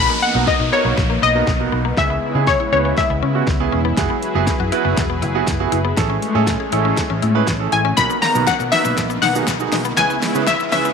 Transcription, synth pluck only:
0.00 0.23 B5 loud
0.22 0.48 F#5 medium
0.48 0.71 D#5 medium
0.73 1.24 C#5 loud
1.23 2.00 D#5 medium
1.98 2.49 E5 loud
2.47 2.71 C#5 medium
2.73 2.98 C#5 medium
2.98 3.69 E5 medium
7.73 7.98 G#5 loud
7.97 8.21 B5 loud
8.22 8.46 A#5 loud
8.47 8.73 F#5 loud
8.72 9.24 E5 loud
9.22 9.99 F#5 loud
9.97 10.49 G#5 loud
10.47 10.71 E5 medium
10.72 10.93 E5 loud

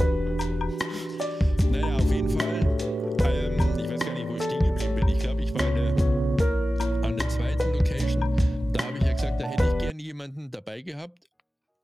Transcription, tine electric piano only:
0.00 1.48 E3 medium
0.00 1.49 D4 medium
0.00 1.50 F#4 medium
0.00 1.51 G4 medium
1.59 1.96 A2 medium
1.59 1.97 A3 medium
1.59 1.98 D4 medium
1.64 1.99 G4 medium
1.98 3.11 A2 medium
1.98 3.12 A3 medium
1.98 3.12 D4 medium
2.03 2.08 F#4 medium
2.09 2.44 G4 medium
2.40 2.62 C#5 medium
2.40 2.61 E5 medium
2.65 2.80 A4 medium
2.65 2.80 C#5 medium
2.81 3.02 G4 medium
2.81 3.02 B4 medium
3.03 3.41 F#4 medium
3.03 3.40 A4 medium
3.18 3.56 E3 medium
3.18 3.57 B3 medium
3.18 3.58 G4 medium
3.24 3.58 D5 medium
3.57 4.77 E3 medium
3.57 4.78 B3 medium
3.57 4.79 G4 medium
3.62 3.67 C#5 medium
3.68 4.83 D5 medium
4.77 5.53 A2 medium
4.77 5.54 A3 medium
4.77 5.54 G4 medium
4.82 5.55 C#5 medium
5.55 5.94 C#3 medium
5.55 5.95 B3 medium
5.55 5.96 F4 medium
5.60 5.97 C#5 loud
5.96 6.35 C#3 medium
5.96 6.35 B3 medium
5.96 6.36 F4 medium
6.01 6.37 C#5 loud
6.37 6.75 A#2 medium
6.37 6.76 A#3 medium
6.37 6.77 E4 medium
6.42 6.78 C#5 medium
6.78 7.18 A#2 medium
6.78 7.19 A#3 medium
6.78 7.20 E4 medium
6.83 7.21 C#5 medium
7.17 7.94 A#2 medium
7.17 7.93 C3 medium
7.17 7.95 D#4 medium
7.22 7.95 D5 medium
7.99 9.11 B2 medium
7.99 9.12 A3 medium
7.99 9.13 D4 medium
8.03 8.81 C#5 medium
9.02 9.18 C#5 medium
9.02 9.18 E5 medium
9.19 9.41 D5 medium
9.19 9.40 F#5 medium
9.43 9.81 F#5 medium
9.43 9.80 A5 medium
9.58 9.90 E3 medium
9.58 9.90 B3 medium
9.58 9.90 G4 medium
9.63 9.90 D5 medium

